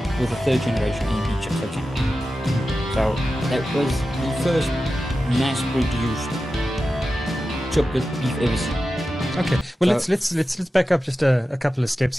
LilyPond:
<<
  \new Staff \with { instrumentName = "Lead electric guitar" } { \time 4/4 \key c \lydian \tempo 4 = 125 <d'' g''>8 <b' e''>8 <b' e''>8 <b' e''>8 d''8 r4. | r2. <d'' g''>8 <d'' g''>8 | <d'' g''>8 <c'' e''>8 <c'' e''>8 <c'' e''>8 c''8 r4. | r4. d''8 e''8 d''8 d''8 r8 |
r4. d''8 e''8 d''8 d''8 r8 | }
  \new Staff \with { instrumentName = "Tonewheel organ" } { \time 4/4 \key c \lydian r1 | <c' g' c''>8 r16 <c' g' c''>4 r8. <c' g' c''>4 r8 | <c' g' c''>8 r16 <c' g' c''>4 r8. <c' g' c''>4 r8 | <d' a' d''>8 r16 <d' a' d''>4 r8. <d' a' d''>4 r8 |
<d' a' c''>8 r16 <d' a' d''>4 r8. <d' a' d''>4 r8 | }
  \new Staff \with { instrumentName = "Overdriven electric guitar" } { \clef bass \time 4/4 \key c \lydian r1 | c4 c8 g8 c8 c8 c8 a,8 | c8 c8 c8 c8 d8 c8 g8 c8 | d4 d8 a8 d8 d8 d8 c8 |
d8 d8 d8 d8 d'4 c'8 g8 | }
  \new Staff \with { instrumentName = "Picked electric bass" } { \clef bass \time 4/4 \key c \lydian g,,8 g,,8 g,,8 g,,8 g,4 e,8 c,8 | c,4 c,8 g,8 c,8 c,8 c,8 a,,8 | c,8 c,8 c,8 c,8 d,8 c,8 g,8 c,8 | d,4 d,8 a,8 d,8 d,8 d,8 c,8 |
d,8 d,8 d,8 d,8 d4 c8 g,8 | }
  \new DrumStaff \with { instrumentName = "Drums" } \drummode { \time 4/4 <hho bd>8 hho8 <hho sn>8 <hho bd>8 <hho bd>8 <hho bd>8 <hho sn>8 hho8 | <hho bd>8 hho8 <hho sn>8 <hho bd>8 <hho bd>8 <hho bd>8 <hho sn>8 hho8 | <hho bd>8 hho16 sn16 <hho sn>8 <hho bd sn>8 <hho bd>8 <hho bd>8 <hho sn>8 hho8 | <hho bd>8 hho8 <hho sn>8 <hho bd>8 <hho bd>8 <hho bd>8 <hho sn>8 hho8 |
<bd tommh>8 sn16 sn16 sn8 bd16 sn16 <bd toml>8 sn16 toml16 sn8 sn16 tomfh16 | }
>>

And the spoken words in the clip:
with the third generation AMD chips that came out. Mm-hmm. Mm-hmm. So that was the first mass produced chiplet we've ever seen. Okay, well so, let's let's let's let's back up just a, a, couple of steps